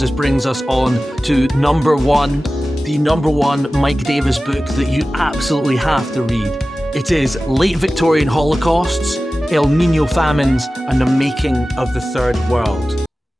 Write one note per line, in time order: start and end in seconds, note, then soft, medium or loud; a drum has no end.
0.00 0.16 B1 medium
0.00 2.41 B3 medium
0.00 2.42 C#4 medium
0.00 2.42 D#4 medium
0.00 2.42 F#4 medium
0.00 2.42 A4 medium
0.06 0.17 A3 medium
0.06 closed hi-hat soft
0.23 0.36 B1 loud
0.23 0.33 B3 medium
0.23 0.53 B4 medium
0.23 closed hi-hat medium
0.38 closed hi-hat soft
0.54 0.64 B3 medium
0.54 0.85 B4 medium
0.54 closed hi-hat medium
0.71 0.83 A1 medium
0.71 muted clean electric guitar stroke soft
0.71 snare soft
0.71 closed hi-hat soft
0.86 0.96 C#4 medium
0.86 1.13 C#5 loud
0.86 snare loud
1.02 closed hi-hat soft
1.12 1.20 A#4 medium
1.18 1.43 A1 medium
1.18 1.49 B4 loud
1.18 muted clean electric guitar stroke soft
1.18 kick medium
1.18 closed hi-hat medium
1.34 1.44 B3 medium
1.34 closed hi-hat soft
1.50 1.96 B4 medium
1.50 kick medium
1.50 closed hi-hat medium
1.65 1.78 B1 medium
1.65 closed hi-hat soft
1.82 1.92 B3 medium
1.82 closed hi-hat medium
1.96 2.11 A1 medium
1.96 2.10 A4 medium
1.96 snare soft
1.96 closed hi-hat soft
2.13 2.38 F#1 loud
2.13 muted clean electric guitar stroke soft
2.13 snare loud
2.29 2.40 D#4 medium
2.29 closed hi-hat soft
2.44 2.83 C#2 medium
2.44 4.64 B3 medium
2.44 4.65 C#4 medium
2.44 2.55 C#4 medium
2.44 4.65 D#4 medium
2.44 4.65 F4 medium
2.44 4.66 G#4 medium
2.44 kick medium
2.44 closed hi-hat medium
2.62 snare soft
2.62 closed hi-hat soft
2.77 closed hi-hat medium
2.93 muted clean electric guitar stroke soft
2.93 closed hi-hat soft
3.09 3.19 G#3 medium
3.09 kick loud
3.09 closed hi-hat medium
3.26 3.38 A1 medium
3.26 3.36 B3 medium
3.26 closed hi-hat soft
3.42 3.52 B3 medium
3.42 snare loud
3.58 closed hi-hat soft
3.73 3.98 B1 medium
3.73 3.88 C#5 medium
3.73 muted clean electric guitar stroke soft
3.73 closed hi-hat medium
3.89 3.99 G#3 medium
3.89 closed hi-hat soft
4.05 4.15 B3 medium
4.05 4.35 F5 loud
4.05 closed hi-hat medium
4.21 4.33 C#2 medium
4.21 closed hi-hat medium
4.36 4.97 D#5 medium
4.36 muted clean electric guitar stroke soft
4.36 closed hi-hat medium
4.53 4.65 D#2 medium
4.53 4.63 C#4 medium
4.53 kick medium
4.53 closed hi-hat soft
4.68 4.94 C#2 medium
4.68 5.01 B3 soft
4.68 4.80 B3 medium
4.68 4.99 C#4 soft
4.68 5.01 D#4 soft
4.68 5.01 F4 soft
4.68 5.01 G#4 medium
4.68 snare loud
4.86 muted clean electric guitar stroke soft
4.86 closed hi-hat soft
4.99 5.26 F#1 loud
4.99 5.07 G#3 soft
4.99 7.52 C#4 medium
4.99 7.52 E4 medium
4.99 7.52 F#4 medium
4.99 7.53 G#4 medium
4.99 kick medium
4.99 closed hi-hat medium
5.06 7.55 A3 medium
5.17 5.28 A3 medium
5.17 closed hi-hat soft
5.33 5.45 F#1 loud
5.33 5.43 B3 medium
5.33 6.25 C#5 loud
5.33 closed hi-hat medium
5.49 closed hi-hat soft
5.65 5.75 C#4 medium
5.65 closed hi-hat medium
5.81 5.93 F#1 medium
5.81 muted clean electric guitar stroke soft
5.81 closed hi-hat soft
5.98 6.07 B3 medium
5.98 snare loud
6.13 closed hi-hat soft
6.29 6.54 E1 medium
6.29 7.52 C#5 loud
6.29 muted clean electric guitar stroke soft
6.29 kick medium
6.29 closed hi-hat medium
6.45 6.55 C#4 medium
6.45 closed hi-hat soft
6.61 kick medium
6.61 closed hi-hat medium
6.77 6.89 E1 medium
6.77 closed hi-hat soft
6.93 7.03 C#4 medium
6.93 closed hi-hat medium
7.08 7.21 F#1 medium
7.08 kick medium
7.08 closed hi-hat soft
7.25 7.50 E1 medium
7.25 muted clean electric guitar stroke soft
7.25 snare loud
7.40 7.50 E4 medium
7.40 closed hi-hat soft
7.56 7.81 F1 medium
7.56 7.66 E4 medium
7.56 kick medium
7.56 closed hi-hat medium
7.73 snare soft
7.73 closed hi-hat soft
7.87 8.00 E1 medium
7.87 10.07 B3 medium
7.87 10.07 D#4 medium
7.87 10.07 E4 medium
7.87 10.08 F#4 medium
7.87 7.95 G4 medium
7.87 kick medium
7.87 closed hi-hat medium
7.96 10.11 G#4 medium
8.04 muted clean electric guitar stroke soft
8.04 closed hi-hat soft
8.20 8.30 G#3 medium
8.20 kick medium
8.20 closed hi-hat medium
8.36 8.49 F#1 medium
8.36 8.46 B3 medium
8.36 closed hi-hat soft
8.52 8.77 G#1 medium
8.52 8.62 B3 medium
8.52 snare loud
8.68 closed hi-hat soft
8.84 9.09 B1 medium
8.84 9.37 C#5 loud
8.84 muted clean electric guitar stroke soft
8.84 closed hi-hat medium
9.00 9.10 G#3 medium
9.00 closed hi-hat soft
9.16 9.26 B3 medium
9.16 closed hi-hat medium
9.32 9.44 A1 medium
9.32 closed hi-hat soft
9.41 9.49 D5 medium
9.47 10.43 D#5 loud
9.47 muted clean electric guitar stroke soft
9.47 closed hi-hat medium
9.63 9.76 G#1 medium
9.63 9.74 C#4 medium
9.63 kick medium
9.63 snare soft
9.63 closed hi-hat soft
9.80 10.04 B1 medium
9.80 9.90 B3 medium
9.80 snare loud
9.96 muted clean electric guitar stroke soft
9.96 closed hi-hat soft
10.11 10.36 B1 loud
10.11 12.62 B3 medium
10.11 12.62 C#4 medium
10.11 12.62 D#4 medium
10.11 12.62 F#4 medium
10.11 12.63 A4 medium
10.11 kick medium
10.11 closed hi-hat medium
10.27 10.37 A3 medium
10.27 closed hi-hat soft
10.43 10.55 B1 loud
10.43 10.53 B3 medium
10.43 12.30 F#5 loud
10.43 closed hi-hat medium
10.59 closed hi-hat soft
10.75 10.85 B3 medium
10.75 closed hi-hat medium
10.90 11.03 B1 medium
10.90 muted clean electric guitar stroke soft
10.90 snare soft
10.90 closed hi-hat soft
11.07 11.17 C#4 medium
11.07 snare loud
11.23 closed hi-hat medium
11.39 11.63 C#2 medium
11.39 muted clean electric guitar stroke soft
11.39 kick medium
11.39 closed hi-hat medium
11.55 11.65 B3 medium
11.55 closed hi-hat soft
11.70 kick medium
11.70 closed hi-hat medium
11.86 11.98 B1 medium
11.86 closed hi-hat soft
12.02 12.12 B3 medium
12.02 closed hi-hat medium
12.18 12.30 G#1 medium
12.18 snare soft
12.18 closed hi-hat soft
12.34 12.59 D#2 medium
12.34 12.64 F#4 medium
12.34 muted clean electric guitar stroke soft
12.34 snare loud
12.50 12.60 D#4 medium
12.50 closed hi-hat soft
12.65 13.03 C#2 medium
12.65 13.06 B3 medium
12.65 13.06 C#4 medium
12.65 12.76 C#4 medium
12.65 13.06 D#4 medium
12.65 13.06 F4 medium
12.65 13.06 G#4 medium
12.65 kick loud
12.65 closed hi-hat medium
12.82 closed hi-hat soft
12.98 closed hi-hat medium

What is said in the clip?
this brings us on to number one, the number one Mike Davis book that you absolutely have to read. It is Late Victorian Holocausts, El Nino Famines, and the Making of the Third World.